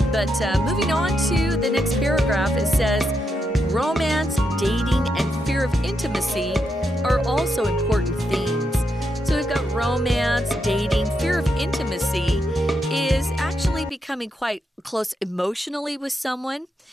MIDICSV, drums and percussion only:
0, 0, Header, 1, 2, 480
1, 0, Start_track
1, 0, Key_signature, -5, "minor"
1, 0, Tempo, 545951
1, 1200, Time_signature, 4, 2, 24, 8
1, 12216, End_track
2, 0, Start_track
2, 0, Title_t, "Drums"
2, 5, Note_on_c, 9, 36, 87
2, 93, Note_off_c, 9, 36, 0
2, 116, Note_on_c, 9, 82, 52
2, 204, Note_off_c, 9, 82, 0
2, 241, Note_on_c, 9, 42, 60
2, 241, Note_on_c, 9, 82, 65
2, 329, Note_off_c, 9, 42, 0
2, 329, Note_off_c, 9, 82, 0
2, 362, Note_on_c, 9, 82, 56
2, 450, Note_off_c, 9, 82, 0
2, 478, Note_on_c, 9, 42, 48
2, 478, Note_on_c, 9, 82, 46
2, 480, Note_on_c, 9, 36, 91
2, 566, Note_off_c, 9, 42, 0
2, 566, Note_off_c, 9, 82, 0
2, 567, Note_off_c, 9, 36, 0
2, 597, Note_on_c, 9, 82, 56
2, 685, Note_off_c, 9, 82, 0
2, 717, Note_on_c, 9, 42, 75
2, 717, Note_on_c, 9, 82, 77
2, 722, Note_on_c, 9, 37, 98
2, 805, Note_off_c, 9, 42, 0
2, 805, Note_off_c, 9, 82, 0
2, 810, Note_off_c, 9, 37, 0
2, 837, Note_on_c, 9, 82, 51
2, 925, Note_off_c, 9, 82, 0
2, 953, Note_on_c, 9, 42, 52
2, 953, Note_on_c, 9, 82, 53
2, 1041, Note_off_c, 9, 42, 0
2, 1041, Note_off_c, 9, 82, 0
2, 1079, Note_on_c, 9, 82, 46
2, 1167, Note_off_c, 9, 82, 0
2, 1199, Note_on_c, 9, 36, 100
2, 1203, Note_on_c, 9, 42, 66
2, 1203, Note_on_c, 9, 82, 67
2, 1287, Note_off_c, 9, 36, 0
2, 1291, Note_off_c, 9, 42, 0
2, 1291, Note_off_c, 9, 82, 0
2, 1323, Note_on_c, 9, 82, 51
2, 1411, Note_off_c, 9, 82, 0
2, 1441, Note_on_c, 9, 42, 51
2, 1441, Note_on_c, 9, 82, 51
2, 1529, Note_off_c, 9, 42, 0
2, 1529, Note_off_c, 9, 82, 0
2, 1556, Note_on_c, 9, 82, 44
2, 1559, Note_on_c, 9, 37, 89
2, 1644, Note_off_c, 9, 82, 0
2, 1647, Note_off_c, 9, 37, 0
2, 1679, Note_on_c, 9, 42, 85
2, 1679, Note_on_c, 9, 82, 84
2, 1767, Note_off_c, 9, 42, 0
2, 1767, Note_off_c, 9, 82, 0
2, 1800, Note_on_c, 9, 82, 54
2, 1888, Note_off_c, 9, 82, 0
2, 1913, Note_on_c, 9, 42, 62
2, 1913, Note_on_c, 9, 82, 62
2, 1923, Note_on_c, 9, 37, 91
2, 1926, Note_on_c, 9, 36, 85
2, 2001, Note_off_c, 9, 42, 0
2, 2001, Note_off_c, 9, 82, 0
2, 2011, Note_off_c, 9, 37, 0
2, 2014, Note_off_c, 9, 36, 0
2, 2041, Note_on_c, 9, 82, 49
2, 2129, Note_off_c, 9, 82, 0
2, 2162, Note_on_c, 9, 42, 62
2, 2162, Note_on_c, 9, 82, 64
2, 2250, Note_off_c, 9, 42, 0
2, 2250, Note_off_c, 9, 82, 0
2, 2281, Note_on_c, 9, 82, 59
2, 2369, Note_off_c, 9, 82, 0
2, 2402, Note_on_c, 9, 36, 87
2, 2402, Note_on_c, 9, 42, 46
2, 2402, Note_on_c, 9, 82, 47
2, 2489, Note_off_c, 9, 42, 0
2, 2489, Note_off_c, 9, 82, 0
2, 2490, Note_off_c, 9, 36, 0
2, 2522, Note_on_c, 9, 82, 55
2, 2610, Note_off_c, 9, 82, 0
2, 2640, Note_on_c, 9, 42, 78
2, 2640, Note_on_c, 9, 82, 72
2, 2645, Note_on_c, 9, 37, 100
2, 2728, Note_off_c, 9, 42, 0
2, 2728, Note_off_c, 9, 82, 0
2, 2733, Note_off_c, 9, 37, 0
2, 2761, Note_on_c, 9, 82, 54
2, 2849, Note_off_c, 9, 82, 0
2, 2880, Note_on_c, 9, 42, 47
2, 2880, Note_on_c, 9, 82, 51
2, 2968, Note_off_c, 9, 42, 0
2, 2968, Note_off_c, 9, 82, 0
2, 3003, Note_on_c, 9, 82, 46
2, 3091, Note_off_c, 9, 82, 0
2, 3122, Note_on_c, 9, 36, 99
2, 3127, Note_on_c, 9, 42, 65
2, 3127, Note_on_c, 9, 82, 69
2, 3210, Note_off_c, 9, 36, 0
2, 3215, Note_off_c, 9, 42, 0
2, 3215, Note_off_c, 9, 82, 0
2, 3247, Note_on_c, 9, 82, 53
2, 3334, Note_off_c, 9, 82, 0
2, 3363, Note_on_c, 9, 42, 52
2, 3363, Note_on_c, 9, 82, 52
2, 3451, Note_off_c, 9, 42, 0
2, 3451, Note_off_c, 9, 82, 0
2, 3480, Note_on_c, 9, 82, 43
2, 3483, Note_on_c, 9, 37, 91
2, 3568, Note_off_c, 9, 82, 0
2, 3571, Note_off_c, 9, 37, 0
2, 3599, Note_on_c, 9, 42, 85
2, 3599, Note_on_c, 9, 82, 80
2, 3687, Note_off_c, 9, 42, 0
2, 3687, Note_off_c, 9, 82, 0
2, 3719, Note_on_c, 9, 82, 56
2, 3807, Note_off_c, 9, 82, 0
2, 3836, Note_on_c, 9, 42, 58
2, 3836, Note_on_c, 9, 82, 63
2, 3849, Note_on_c, 9, 36, 85
2, 3924, Note_off_c, 9, 42, 0
2, 3924, Note_off_c, 9, 82, 0
2, 3937, Note_off_c, 9, 36, 0
2, 3961, Note_on_c, 9, 82, 49
2, 4049, Note_off_c, 9, 82, 0
2, 4087, Note_on_c, 9, 42, 67
2, 4087, Note_on_c, 9, 82, 64
2, 4174, Note_off_c, 9, 42, 0
2, 4174, Note_off_c, 9, 82, 0
2, 4201, Note_on_c, 9, 82, 58
2, 4289, Note_off_c, 9, 82, 0
2, 4321, Note_on_c, 9, 42, 49
2, 4321, Note_on_c, 9, 82, 46
2, 4323, Note_on_c, 9, 36, 94
2, 4409, Note_off_c, 9, 42, 0
2, 4409, Note_off_c, 9, 82, 0
2, 4411, Note_off_c, 9, 36, 0
2, 4442, Note_on_c, 9, 82, 53
2, 4530, Note_off_c, 9, 82, 0
2, 4562, Note_on_c, 9, 42, 75
2, 4562, Note_on_c, 9, 82, 72
2, 4568, Note_on_c, 9, 37, 92
2, 4650, Note_off_c, 9, 42, 0
2, 4650, Note_off_c, 9, 82, 0
2, 4656, Note_off_c, 9, 37, 0
2, 4682, Note_on_c, 9, 82, 53
2, 4770, Note_off_c, 9, 82, 0
2, 4799, Note_on_c, 9, 42, 50
2, 4799, Note_on_c, 9, 82, 51
2, 4887, Note_off_c, 9, 42, 0
2, 4887, Note_off_c, 9, 82, 0
2, 4922, Note_on_c, 9, 82, 47
2, 5010, Note_off_c, 9, 82, 0
2, 5043, Note_on_c, 9, 36, 96
2, 5044, Note_on_c, 9, 42, 66
2, 5044, Note_on_c, 9, 82, 64
2, 5131, Note_off_c, 9, 36, 0
2, 5132, Note_off_c, 9, 42, 0
2, 5132, Note_off_c, 9, 82, 0
2, 5165, Note_on_c, 9, 82, 48
2, 5253, Note_off_c, 9, 82, 0
2, 5285, Note_on_c, 9, 42, 49
2, 5285, Note_on_c, 9, 82, 49
2, 5373, Note_off_c, 9, 42, 0
2, 5373, Note_off_c, 9, 82, 0
2, 5403, Note_on_c, 9, 82, 43
2, 5405, Note_on_c, 9, 37, 92
2, 5491, Note_off_c, 9, 82, 0
2, 5493, Note_off_c, 9, 37, 0
2, 5523, Note_on_c, 9, 42, 80
2, 5523, Note_on_c, 9, 82, 76
2, 5611, Note_off_c, 9, 42, 0
2, 5611, Note_off_c, 9, 82, 0
2, 5642, Note_on_c, 9, 82, 49
2, 5730, Note_off_c, 9, 82, 0
2, 5757, Note_on_c, 9, 42, 58
2, 5757, Note_on_c, 9, 82, 59
2, 5766, Note_on_c, 9, 37, 86
2, 5771, Note_on_c, 9, 36, 89
2, 5844, Note_off_c, 9, 42, 0
2, 5844, Note_off_c, 9, 82, 0
2, 5854, Note_off_c, 9, 37, 0
2, 5858, Note_off_c, 9, 36, 0
2, 5887, Note_on_c, 9, 82, 46
2, 5975, Note_off_c, 9, 82, 0
2, 6007, Note_on_c, 9, 42, 61
2, 6007, Note_on_c, 9, 82, 59
2, 6095, Note_off_c, 9, 42, 0
2, 6095, Note_off_c, 9, 82, 0
2, 6127, Note_on_c, 9, 82, 50
2, 6215, Note_off_c, 9, 82, 0
2, 6241, Note_on_c, 9, 42, 46
2, 6241, Note_on_c, 9, 82, 44
2, 6244, Note_on_c, 9, 36, 86
2, 6329, Note_off_c, 9, 42, 0
2, 6329, Note_off_c, 9, 82, 0
2, 6332, Note_off_c, 9, 36, 0
2, 6363, Note_on_c, 9, 82, 51
2, 6451, Note_off_c, 9, 82, 0
2, 6484, Note_on_c, 9, 42, 76
2, 6484, Note_on_c, 9, 82, 76
2, 6489, Note_on_c, 9, 37, 91
2, 6572, Note_off_c, 9, 42, 0
2, 6572, Note_off_c, 9, 82, 0
2, 6577, Note_off_c, 9, 37, 0
2, 6602, Note_on_c, 9, 82, 54
2, 6690, Note_off_c, 9, 82, 0
2, 6720, Note_on_c, 9, 42, 51
2, 6720, Note_on_c, 9, 82, 49
2, 6808, Note_off_c, 9, 42, 0
2, 6808, Note_off_c, 9, 82, 0
2, 6844, Note_on_c, 9, 82, 43
2, 6932, Note_off_c, 9, 82, 0
2, 6963, Note_on_c, 9, 36, 96
2, 6966, Note_on_c, 9, 42, 62
2, 6966, Note_on_c, 9, 82, 65
2, 7051, Note_off_c, 9, 36, 0
2, 7054, Note_off_c, 9, 42, 0
2, 7054, Note_off_c, 9, 82, 0
2, 7085, Note_on_c, 9, 82, 49
2, 7173, Note_off_c, 9, 82, 0
2, 7207, Note_on_c, 9, 42, 50
2, 7207, Note_on_c, 9, 82, 52
2, 7295, Note_off_c, 9, 42, 0
2, 7295, Note_off_c, 9, 82, 0
2, 7325, Note_on_c, 9, 82, 42
2, 7328, Note_on_c, 9, 37, 88
2, 7413, Note_off_c, 9, 82, 0
2, 7416, Note_off_c, 9, 37, 0
2, 7444, Note_on_c, 9, 42, 76
2, 7444, Note_on_c, 9, 82, 75
2, 7532, Note_off_c, 9, 42, 0
2, 7532, Note_off_c, 9, 82, 0
2, 7564, Note_on_c, 9, 82, 50
2, 7652, Note_off_c, 9, 82, 0
2, 7678, Note_on_c, 9, 42, 60
2, 7678, Note_on_c, 9, 82, 59
2, 7690, Note_on_c, 9, 36, 84
2, 7766, Note_off_c, 9, 42, 0
2, 7766, Note_off_c, 9, 82, 0
2, 7778, Note_off_c, 9, 36, 0
2, 7805, Note_on_c, 9, 82, 51
2, 7892, Note_off_c, 9, 82, 0
2, 7928, Note_on_c, 9, 42, 63
2, 7928, Note_on_c, 9, 82, 62
2, 8015, Note_off_c, 9, 42, 0
2, 8015, Note_off_c, 9, 82, 0
2, 8047, Note_on_c, 9, 82, 56
2, 8135, Note_off_c, 9, 82, 0
2, 8164, Note_on_c, 9, 36, 88
2, 8164, Note_on_c, 9, 42, 47
2, 8164, Note_on_c, 9, 82, 45
2, 8252, Note_off_c, 9, 36, 0
2, 8252, Note_off_c, 9, 42, 0
2, 8252, Note_off_c, 9, 82, 0
2, 8283, Note_on_c, 9, 82, 53
2, 8371, Note_off_c, 9, 82, 0
2, 8400, Note_on_c, 9, 42, 73
2, 8400, Note_on_c, 9, 82, 74
2, 8406, Note_on_c, 9, 37, 94
2, 8488, Note_off_c, 9, 42, 0
2, 8488, Note_off_c, 9, 82, 0
2, 8494, Note_off_c, 9, 37, 0
2, 8522, Note_on_c, 9, 82, 55
2, 8609, Note_off_c, 9, 82, 0
2, 8637, Note_on_c, 9, 42, 49
2, 8637, Note_on_c, 9, 82, 51
2, 8725, Note_off_c, 9, 42, 0
2, 8725, Note_off_c, 9, 82, 0
2, 8759, Note_on_c, 9, 82, 44
2, 8847, Note_off_c, 9, 82, 0
2, 8880, Note_on_c, 9, 36, 92
2, 8883, Note_on_c, 9, 42, 68
2, 8883, Note_on_c, 9, 82, 62
2, 8968, Note_off_c, 9, 36, 0
2, 8971, Note_off_c, 9, 42, 0
2, 8971, Note_off_c, 9, 82, 0
2, 9002, Note_on_c, 9, 82, 47
2, 9090, Note_off_c, 9, 82, 0
2, 9118, Note_on_c, 9, 42, 51
2, 9118, Note_on_c, 9, 82, 50
2, 9206, Note_off_c, 9, 42, 0
2, 9206, Note_off_c, 9, 82, 0
2, 9237, Note_on_c, 9, 82, 43
2, 9239, Note_on_c, 9, 37, 89
2, 9325, Note_off_c, 9, 82, 0
2, 9327, Note_off_c, 9, 37, 0
2, 9355, Note_on_c, 9, 42, 78
2, 9355, Note_on_c, 9, 82, 75
2, 9443, Note_off_c, 9, 42, 0
2, 9443, Note_off_c, 9, 82, 0
2, 9480, Note_on_c, 9, 82, 54
2, 9568, Note_off_c, 9, 82, 0
2, 9591, Note_on_c, 9, 42, 61
2, 9591, Note_on_c, 9, 82, 59
2, 9601, Note_on_c, 9, 37, 94
2, 9607, Note_on_c, 9, 36, 86
2, 9679, Note_off_c, 9, 42, 0
2, 9679, Note_off_c, 9, 82, 0
2, 9689, Note_off_c, 9, 37, 0
2, 9695, Note_off_c, 9, 36, 0
2, 9717, Note_on_c, 9, 82, 51
2, 9805, Note_off_c, 9, 82, 0
2, 9840, Note_on_c, 9, 42, 61
2, 9840, Note_on_c, 9, 82, 65
2, 9928, Note_off_c, 9, 42, 0
2, 9928, Note_off_c, 9, 82, 0
2, 9958, Note_on_c, 9, 82, 53
2, 10046, Note_off_c, 9, 82, 0
2, 10073, Note_on_c, 9, 42, 48
2, 10073, Note_on_c, 9, 82, 47
2, 10079, Note_on_c, 9, 36, 86
2, 10161, Note_off_c, 9, 42, 0
2, 10161, Note_off_c, 9, 82, 0
2, 10167, Note_off_c, 9, 36, 0
2, 10195, Note_on_c, 9, 82, 51
2, 10283, Note_off_c, 9, 82, 0
2, 10313, Note_on_c, 9, 42, 74
2, 10313, Note_on_c, 9, 82, 70
2, 10318, Note_on_c, 9, 37, 99
2, 10400, Note_off_c, 9, 42, 0
2, 10400, Note_off_c, 9, 82, 0
2, 10406, Note_off_c, 9, 37, 0
2, 10435, Note_on_c, 9, 82, 52
2, 10523, Note_off_c, 9, 82, 0
2, 10553, Note_on_c, 9, 42, 48
2, 10553, Note_on_c, 9, 82, 47
2, 10641, Note_off_c, 9, 42, 0
2, 10641, Note_off_c, 9, 82, 0
2, 10676, Note_on_c, 9, 82, 45
2, 10764, Note_off_c, 9, 82, 0
2, 10798, Note_on_c, 9, 36, 102
2, 10800, Note_on_c, 9, 42, 69
2, 10800, Note_on_c, 9, 82, 70
2, 10886, Note_off_c, 9, 36, 0
2, 10888, Note_off_c, 9, 42, 0
2, 10888, Note_off_c, 9, 82, 0
2, 10917, Note_on_c, 9, 82, 47
2, 11005, Note_off_c, 9, 82, 0
2, 11038, Note_on_c, 9, 42, 49
2, 11038, Note_on_c, 9, 82, 52
2, 11126, Note_off_c, 9, 42, 0
2, 11126, Note_off_c, 9, 82, 0
2, 11154, Note_on_c, 9, 82, 41
2, 11157, Note_on_c, 9, 37, 94
2, 11242, Note_off_c, 9, 82, 0
2, 11244, Note_off_c, 9, 37, 0
2, 11274, Note_on_c, 9, 42, 82
2, 11274, Note_on_c, 9, 82, 80
2, 11361, Note_off_c, 9, 42, 0
2, 11361, Note_off_c, 9, 82, 0
2, 11397, Note_on_c, 9, 82, 53
2, 11485, Note_off_c, 9, 82, 0
2, 11507, Note_on_c, 9, 42, 58
2, 11507, Note_on_c, 9, 82, 59
2, 11524, Note_on_c, 9, 36, 85
2, 11595, Note_off_c, 9, 42, 0
2, 11595, Note_off_c, 9, 82, 0
2, 11612, Note_off_c, 9, 36, 0
2, 11634, Note_on_c, 9, 82, 50
2, 11722, Note_off_c, 9, 82, 0
2, 11759, Note_on_c, 9, 42, 67
2, 11759, Note_on_c, 9, 82, 61
2, 11847, Note_off_c, 9, 42, 0
2, 11847, Note_off_c, 9, 82, 0
2, 11877, Note_on_c, 9, 82, 54
2, 11965, Note_off_c, 9, 82, 0
2, 11997, Note_on_c, 9, 42, 48
2, 11997, Note_on_c, 9, 82, 49
2, 11999, Note_on_c, 9, 36, 86
2, 12085, Note_off_c, 9, 42, 0
2, 12085, Note_off_c, 9, 82, 0
2, 12087, Note_off_c, 9, 36, 0
2, 12119, Note_on_c, 9, 82, 48
2, 12207, Note_off_c, 9, 82, 0
2, 12216, End_track
0, 0, End_of_file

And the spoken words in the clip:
But uh, moving on to the next paragraph, it says romance, dating, and fear of intimacy are also important themes. So we've got romance, dating, fear of intimacy is actually becoming quite close emotionally with someone.